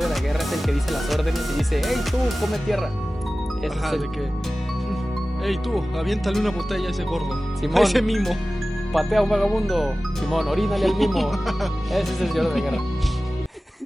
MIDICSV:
0, 0, Header, 1, 9, 480
1, 0, Start_track
1, 0, Tempo, 476190
1, 647, Time_signature, 4, 2, 24, 8
1, 13567, End_track
2, 0, Start_track
2, 0, Title_t, "Grand piano"
2, 0, Program_c, 0, 0
2, 47, Note_on_c, 0, 87, 101
2, 149, Note_off_c, 0, 87, 0
2, 406, Note_on_c, 0, 87, 96
2, 611, Note_off_c, 0, 87, 0
2, 646, Note_on_c, 0, 89, 103
2, 814, Note_off_c, 0, 89, 0
2, 885, Note_on_c, 0, 89, 94
2, 988, Note_off_c, 0, 89, 0
2, 1006, Note_on_c, 0, 90, 102
2, 1098, Note_off_c, 0, 90, 0
2, 1366, Note_on_c, 0, 89, 112
2, 1535, Note_off_c, 0, 89, 0
2, 1606, Note_on_c, 0, 92, 84
2, 1775, Note_off_c, 0, 92, 0
2, 1846, Note_on_c, 0, 90, 92
2, 1938, Note_off_c, 0, 90, 0
2, 1966, Note_on_c, 0, 89, 100
2, 2069, Note_off_c, 0, 89, 0
2, 2326, Note_on_c, 0, 89, 98
2, 2530, Note_off_c, 0, 89, 0
2, 13567, End_track
3, 0, Start_track
3, 0, Title_t, "Synth bell"
3, 0, Program_c, 1, 98
3, 2806, Note_on_c, 1, 85, 82
3, 3262, Note_off_c, 1, 85, 0
3, 3288, Note_on_c, 1, 82, 78
3, 3364, Note_off_c, 1, 82, 0
3, 3408, Note_on_c, 1, 82, 69
3, 3484, Note_off_c, 1, 82, 0
3, 3527, Note_on_c, 1, 87, 82
3, 3676, Note_off_c, 1, 87, 0
3, 3886, Note_on_c, 1, 85, 83
3, 4534, Note_off_c, 1, 85, 0
3, 4726, Note_on_c, 1, 85, 87
3, 5182, Note_off_c, 1, 85, 0
3, 5206, Note_on_c, 1, 85, 84
3, 5567, Note_off_c, 1, 85, 0
3, 6647, Note_on_c, 1, 85, 87
3, 7103, Note_off_c, 1, 85, 0
3, 7127, Note_on_c, 1, 82, 81
3, 7204, Note_off_c, 1, 82, 0
3, 7247, Note_on_c, 1, 82, 69
3, 7324, Note_off_c, 1, 82, 0
3, 7369, Note_on_c, 1, 87, 87
3, 7517, Note_off_c, 1, 87, 0
3, 8208, Note_on_c, 1, 92, 80
3, 8375, Note_off_c, 1, 92, 0
3, 8687, Note_on_c, 1, 92, 86
3, 8836, Note_off_c, 1, 92, 0
3, 9047, Note_on_c, 1, 92, 85
3, 9195, Note_off_c, 1, 92, 0
3, 9766, Note_on_c, 1, 90, 78
3, 9915, Note_off_c, 1, 90, 0
3, 10125, Note_on_c, 1, 87, 83
3, 10294, Note_off_c, 1, 87, 0
3, 10486, Note_on_c, 1, 85, 85
3, 10943, Note_off_c, 1, 85, 0
3, 10967, Note_on_c, 1, 82, 83
3, 11044, Note_off_c, 1, 82, 0
3, 11087, Note_on_c, 1, 82, 73
3, 11164, Note_off_c, 1, 82, 0
3, 11206, Note_on_c, 1, 87, 86
3, 11355, Note_off_c, 1, 87, 0
3, 11568, Note_on_c, 1, 85, 81
3, 12215, Note_off_c, 1, 85, 0
3, 12406, Note_on_c, 1, 85, 87
3, 12863, Note_off_c, 1, 85, 0
3, 12887, Note_on_c, 1, 85, 83
3, 13247, Note_off_c, 1, 85, 0
3, 13567, End_track
4, 0, Start_track
4, 0, Title_t, "Supersaw synth"
4, 0, Program_c, 2, 81
4, 45, Note_on_c, 2, 68, 83
4, 45, Note_on_c, 2, 73, 81
4, 45, Note_on_c, 2, 75, 97
4, 46, Note_on_c, 2, 58, 88
4, 46, Note_on_c, 2, 66, 83
4, 148, Note_off_c, 2, 58, 0
4, 148, Note_off_c, 2, 66, 0
4, 148, Note_off_c, 2, 68, 0
4, 148, Note_off_c, 2, 73, 0
4, 148, Note_off_c, 2, 75, 0
4, 165, Note_on_c, 2, 68, 78
4, 166, Note_on_c, 2, 58, 87
4, 166, Note_on_c, 2, 66, 76
4, 166, Note_on_c, 2, 73, 77
4, 166, Note_on_c, 2, 75, 93
4, 377, Note_off_c, 2, 66, 0
4, 377, Note_off_c, 2, 68, 0
4, 377, Note_off_c, 2, 73, 0
4, 377, Note_off_c, 2, 75, 0
4, 378, Note_off_c, 2, 58, 0
4, 406, Note_on_c, 2, 58, 91
4, 406, Note_on_c, 2, 66, 82
4, 406, Note_on_c, 2, 73, 83
4, 406, Note_on_c, 2, 75, 97
4, 407, Note_on_c, 2, 68, 86
4, 611, Note_off_c, 2, 58, 0
4, 611, Note_off_c, 2, 66, 0
4, 611, Note_off_c, 2, 68, 0
4, 611, Note_off_c, 2, 73, 0
4, 611, Note_off_c, 2, 75, 0
4, 646, Note_on_c, 2, 58, 92
4, 646, Note_on_c, 2, 77, 108
4, 647, Note_on_c, 2, 65, 86
4, 647, Note_on_c, 2, 66, 82
4, 647, Note_on_c, 2, 75, 84
4, 815, Note_off_c, 2, 58, 0
4, 815, Note_off_c, 2, 65, 0
4, 815, Note_off_c, 2, 66, 0
4, 815, Note_off_c, 2, 75, 0
4, 815, Note_off_c, 2, 77, 0
4, 887, Note_on_c, 2, 58, 94
4, 887, Note_on_c, 2, 65, 86
4, 887, Note_on_c, 2, 66, 86
4, 887, Note_on_c, 2, 75, 82
4, 887, Note_on_c, 2, 77, 102
4, 989, Note_off_c, 2, 58, 0
4, 989, Note_off_c, 2, 65, 0
4, 989, Note_off_c, 2, 66, 0
4, 989, Note_off_c, 2, 75, 0
4, 989, Note_off_c, 2, 77, 0
4, 1006, Note_on_c, 2, 66, 84
4, 1007, Note_on_c, 2, 58, 88
4, 1007, Note_on_c, 2, 65, 83
4, 1007, Note_on_c, 2, 75, 81
4, 1007, Note_on_c, 2, 78, 97
4, 1098, Note_off_c, 2, 58, 0
4, 1098, Note_off_c, 2, 65, 0
4, 1098, Note_off_c, 2, 66, 0
4, 1098, Note_off_c, 2, 75, 0
4, 1098, Note_off_c, 2, 78, 0
4, 1126, Note_on_c, 2, 58, 93
4, 1126, Note_on_c, 2, 77, 103
4, 1127, Note_on_c, 2, 65, 84
4, 1127, Note_on_c, 2, 66, 87
4, 1127, Note_on_c, 2, 75, 87
4, 1330, Note_off_c, 2, 58, 0
4, 1330, Note_off_c, 2, 77, 0
4, 1331, Note_off_c, 2, 65, 0
4, 1331, Note_off_c, 2, 66, 0
4, 1331, Note_off_c, 2, 75, 0
4, 1367, Note_on_c, 2, 58, 99
4, 1367, Note_on_c, 2, 65, 92
4, 1367, Note_on_c, 2, 66, 94
4, 1367, Note_on_c, 2, 75, 91
4, 1367, Note_on_c, 2, 77, 112
4, 1535, Note_off_c, 2, 58, 0
4, 1535, Note_off_c, 2, 65, 0
4, 1535, Note_off_c, 2, 66, 0
4, 1535, Note_off_c, 2, 75, 0
4, 1535, Note_off_c, 2, 77, 0
4, 1607, Note_on_c, 2, 58, 74
4, 1607, Note_on_c, 2, 65, 70
4, 1607, Note_on_c, 2, 66, 69
4, 1607, Note_on_c, 2, 75, 70
4, 1607, Note_on_c, 2, 80, 83
4, 1775, Note_off_c, 2, 58, 0
4, 1775, Note_off_c, 2, 65, 0
4, 1775, Note_off_c, 2, 66, 0
4, 1775, Note_off_c, 2, 75, 0
4, 1775, Note_off_c, 2, 80, 0
4, 1847, Note_on_c, 2, 58, 84
4, 1847, Note_on_c, 2, 65, 75
4, 1847, Note_on_c, 2, 66, 73
4, 1847, Note_on_c, 2, 75, 75
4, 1847, Note_on_c, 2, 78, 91
4, 1938, Note_off_c, 2, 58, 0
4, 1938, Note_off_c, 2, 65, 0
4, 1938, Note_off_c, 2, 66, 0
4, 1938, Note_off_c, 2, 75, 0
4, 1938, Note_off_c, 2, 78, 0
4, 1966, Note_on_c, 2, 58, 93
4, 1966, Note_on_c, 2, 65, 82
4, 1966, Note_on_c, 2, 66, 83
4, 1966, Note_on_c, 2, 75, 85
4, 1966, Note_on_c, 2, 77, 100
4, 2068, Note_off_c, 2, 65, 0
4, 2068, Note_off_c, 2, 75, 0
4, 2069, Note_off_c, 2, 58, 0
4, 2069, Note_off_c, 2, 66, 0
4, 2069, Note_off_c, 2, 77, 0
4, 2086, Note_on_c, 2, 58, 83
4, 2086, Note_on_c, 2, 66, 73
4, 2086, Note_on_c, 2, 75, 73
4, 2086, Note_on_c, 2, 77, 89
4, 2087, Note_on_c, 2, 65, 73
4, 2298, Note_off_c, 2, 58, 0
4, 2298, Note_off_c, 2, 65, 0
4, 2298, Note_off_c, 2, 66, 0
4, 2298, Note_off_c, 2, 75, 0
4, 2298, Note_off_c, 2, 77, 0
4, 2326, Note_on_c, 2, 58, 91
4, 2326, Note_on_c, 2, 65, 83
4, 2326, Note_on_c, 2, 66, 81
4, 2326, Note_on_c, 2, 75, 82
4, 2326, Note_on_c, 2, 77, 100
4, 2530, Note_off_c, 2, 65, 0
4, 2530, Note_off_c, 2, 75, 0
4, 2531, Note_off_c, 2, 58, 0
4, 2531, Note_off_c, 2, 66, 0
4, 2531, Note_off_c, 2, 77, 0
4, 13567, End_track
5, 0, Start_track
5, 0, Title_t, "Steel-string acoustic guitar"
5, 0, Program_c, 3, 25
5, 2554, Note_on_c, 3, 44, 67
5, 2560, Note_on_c, 3, 56, 63
5, 2566, Note_on_c, 3, 59, 61
5, 2573, Note_on_c, 3, 63, 62
5, 2578, Note_on_c, 3, 66, 75
5, 4452, Note_off_c, 3, 44, 0
5, 4455, Note_off_c, 3, 56, 0
5, 4458, Note_off_c, 3, 59, 0
5, 4461, Note_off_c, 3, 63, 0
5, 4464, Note_off_c, 3, 66, 0
5, 4474, Note_on_c, 3, 47, 70
5, 4480, Note_on_c, 3, 54, 61
5, 4486, Note_on_c, 3, 59, 63
5, 4492, Note_on_c, 3, 63, 62
5, 4499, Note_on_c, 3, 66, 76
5, 6372, Note_off_c, 3, 47, 0
5, 6375, Note_off_c, 3, 54, 0
5, 6378, Note_off_c, 3, 59, 0
5, 6381, Note_off_c, 3, 63, 0
5, 6384, Note_off_c, 3, 66, 0
5, 6395, Note_on_c, 3, 56, 69
5, 6404, Note_on_c, 3, 58, 61
5, 6412, Note_on_c, 3, 61, 66
5, 6419, Note_on_c, 3, 66, 73
5, 8292, Note_off_c, 3, 56, 0
5, 8296, Note_off_c, 3, 58, 0
5, 8300, Note_off_c, 3, 61, 0
5, 8304, Note_off_c, 3, 66, 0
5, 8315, Note_on_c, 3, 54, 69
5, 8323, Note_on_c, 3, 58, 66
5, 8332, Note_on_c, 3, 63, 61
5, 8340, Note_on_c, 3, 65, 75
5, 10212, Note_off_c, 3, 54, 0
5, 10216, Note_off_c, 3, 58, 0
5, 10220, Note_off_c, 3, 63, 0
5, 10225, Note_off_c, 3, 65, 0
5, 10235, Note_on_c, 3, 44, 66
5, 10241, Note_on_c, 3, 56, 66
5, 10247, Note_on_c, 3, 59, 64
5, 10253, Note_on_c, 3, 63, 61
5, 10259, Note_on_c, 3, 66, 78
5, 12132, Note_off_c, 3, 44, 0
5, 12135, Note_off_c, 3, 56, 0
5, 12138, Note_off_c, 3, 59, 0
5, 12141, Note_off_c, 3, 63, 0
5, 12144, Note_off_c, 3, 66, 0
5, 12154, Note_on_c, 3, 47, 70
5, 12161, Note_on_c, 3, 54, 62
5, 12167, Note_on_c, 3, 59, 61
5, 12172, Note_on_c, 3, 63, 63
5, 12179, Note_on_c, 3, 66, 78
5, 13567, Note_off_c, 3, 47, 0
5, 13567, Note_off_c, 3, 54, 0
5, 13567, Note_off_c, 3, 59, 0
5, 13567, Note_off_c, 3, 63, 0
5, 13567, Note_off_c, 3, 66, 0
5, 13567, End_track
6, 0, Start_track
6, 0, Title_t, "String section"
6, 0, Program_c, 4, 48
6, 0, Note_on_c, 4, 49, 85
6, 0, Note_on_c, 4, 54, 78
6, 0, Note_on_c, 4, 56, 78
6, 0, Note_on_c, 4, 58, 77
6, 0, Note_on_c, 4, 66, 89
6, 628, Note_off_c, 4, 49, 0
6, 628, Note_off_c, 4, 54, 0
6, 628, Note_off_c, 4, 56, 0
6, 646, Note_on_c, 4, 51, 83
6, 646, Note_on_c, 4, 54, 74
6, 647, Note_on_c, 4, 65, 79
6, 2526, Note_off_c, 4, 66, 0
6, 2529, Note_off_c, 4, 58, 0
6, 2547, Note_off_c, 4, 51, 0
6, 2547, Note_off_c, 4, 54, 0
6, 2548, Note_off_c, 4, 65, 0
6, 2566, Note_on_c, 4, 51, 72
6, 2567, Note_on_c, 4, 54, 69
6, 2567, Note_on_c, 4, 56, 67
6, 2567, Note_on_c, 4, 59, 69
6, 2567, Note_on_c, 4, 66, 84
6, 4468, Note_off_c, 4, 56, 0
6, 4468, Note_off_c, 4, 59, 0
6, 4487, Note_on_c, 4, 47, 76
6, 4487, Note_on_c, 4, 63, 71
6, 6368, Note_off_c, 4, 51, 0
6, 6388, Note_off_c, 4, 47, 0
6, 6388, Note_off_c, 4, 63, 0
6, 6406, Note_on_c, 4, 58, 67
6, 6407, Note_on_c, 4, 49, 75
6, 6407, Note_on_c, 4, 56, 70
6, 8286, Note_off_c, 4, 66, 0
6, 8287, Note_off_c, 4, 54, 0
6, 8308, Note_off_c, 4, 49, 0
6, 8308, Note_off_c, 4, 56, 0
6, 8326, Note_on_c, 4, 54, 71
6, 8326, Note_on_c, 4, 65, 83
6, 8327, Note_on_c, 4, 51, 73
6, 10208, Note_off_c, 4, 58, 0
6, 10227, Note_off_c, 4, 51, 0
6, 10227, Note_off_c, 4, 65, 0
6, 10246, Note_on_c, 4, 51, 75
6, 10246, Note_on_c, 4, 56, 70
6, 10246, Note_on_c, 4, 59, 67
6, 10247, Note_on_c, 4, 66, 81
6, 12147, Note_off_c, 4, 56, 0
6, 12147, Note_off_c, 4, 59, 0
6, 12167, Note_on_c, 4, 47, 75
6, 12167, Note_on_c, 4, 63, 71
6, 13567, Note_off_c, 4, 47, 0
6, 13567, Note_off_c, 4, 51, 0
6, 13567, Note_off_c, 4, 54, 0
6, 13567, Note_off_c, 4, 63, 0
6, 13567, Note_off_c, 4, 66, 0
6, 13567, End_track
7, 0, Start_track
7, 0, Title_t, "Detuned saw bass"
7, 0, Program_c, 5, 39
7, 47, Note_on_c, 5, 30, 99
7, 143, Note_off_c, 5, 30, 0
7, 167, Note_on_c, 5, 30, 101
7, 383, Note_off_c, 5, 30, 0
7, 406, Note_on_c, 5, 42, 93
7, 623, Note_off_c, 5, 42, 0
7, 647, Note_on_c, 5, 27, 95
7, 863, Note_off_c, 5, 27, 0
7, 886, Note_on_c, 5, 27, 97
7, 983, Note_off_c, 5, 27, 0
7, 1006, Note_on_c, 5, 27, 96
7, 1102, Note_off_c, 5, 27, 0
7, 1127, Note_on_c, 5, 27, 102
7, 1343, Note_off_c, 5, 27, 0
7, 1367, Note_on_c, 5, 27, 95
7, 1583, Note_off_c, 5, 27, 0
7, 1607, Note_on_c, 5, 27, 102
7, 1823, Note_off_c, 5, 27, 0
7, 1846, Note_on_c, 5, 27, 96
7, 1943, Note_off_c, 5, 27, 0
7, 1967, Note_on_c, 5, 27, 102
7, 2063, Note_off_c, 5, 27, 0
7, 2086, Note_on_c, 5, 27, 96
7, 2303, Note_off_c, 5, 27, 0
7, 2326, Note_on_c, 5, 39, 94
7, 2543, Note_off_c, 5, 39, 0
7, 2567, Note_on_c, 5, 32, 82
7, 4463, Note_off_c, 5, 32, 0
7, 4487, Note_on_c, 5, 35, 83
7, 6383, Note_off_c, 5, 35, 0
7, 6407, Note_on_c, 5, 30, 82
7, 8303, Note_off_c, 5, 30, 0
7, 8327, Note_on_c, 5, 27, 84
7, 10223, Note_off_c, 5, 27, 0
7, 10247, Note_on_c, 5, 32, 86
7, 12143, Note_off_c, 5, 32, 0
7, 12166, Note_on_c, 5, 35, 88
7, 13567, Note_off_c, 5, 35, 0
7, 13567, End_track
8, 0, Start_track
8, 0, Title_t, "Sub drop"
8, 0, Program_c, 6, 103
8, 2566, Note_on_c, 6, 60, 64
8, 4487, Note_off_c, 6, 60, 0
8, 13567, End_track
9, 0, Start_track
9, 0, Title_t, "Drums"
9, 165, Note_on_c, 9, 39, 114
9, 167, Note_on_c, 9, 36, 113
9, 265, Note_off_c, 9, 39, 0
9, 267, Note_off_c, 9, 36, 0
9, 407, Note_on_c, 9, 46, 101
9, 407, Note_on_c, 9, 51, 81
9, 508, Note_off_c, 9, 46, 0
9, 508, Note_off_c, 9, 51, 0
9, 647, Note_on_c, 9, 36, 121
9, 748, Note_off_c, 9, 36, 0
9, 887, Note_on_c, 9, 46, 109
9, 887, Note_on_c, 9, 51, 84
9, 988, Note_off_c, 9, 46, 0
9, 988, Note_off_c, 9, 51, 0
9, 1125, Note_on_c, 9, 39, 121
9, 1127, Note_on_c, 9, 36, 114
9, 1226, Note_off_c, 9, 39, 0
9, 1228, Note_off_c, 9, 36, 0
9, 1368, Note_on_c, 9, 46, 112
9, 1368, Note_on_c, 9, 51, 90
9, 1469, Note_off_c, 9, 46, 0
9, 1469, Note_off_c, 9, 51, 0
9, 1607, Note_on_c, 9, 36, 120
9, 1707, Note_off_c, 9, 36, 0
9, 1848, Note_on_c, 9, 46, 101
9, 1848, Note_on_c, 9, 51, 85
9, 1948, Note_off_c, 9, 46, 0
9, 1948, Note_off_c, 9, 51, 0
9, 2086, Note_on_c, 9, 39, 118
9, 2087, Note_on_c, 9, 36, 115
9, 2088, Note_on_c, 9, 46, 58
9, 2187, Note_off_c, 9, 36, 0
9, 2187, Note_off_c, 9, 39, 0
9, 2189, Note_off_c, 9, 46, 0
9, 2328, Note_on_c, 9, 46, 105
9, 2328, Note_on_c, 9, 51, 86
9, 2429, Note_off_c, 9, 46, 0
9, 2429, Note_off_c, 9, 51, 0
9, 13567, End_track
0, 0, End_of_file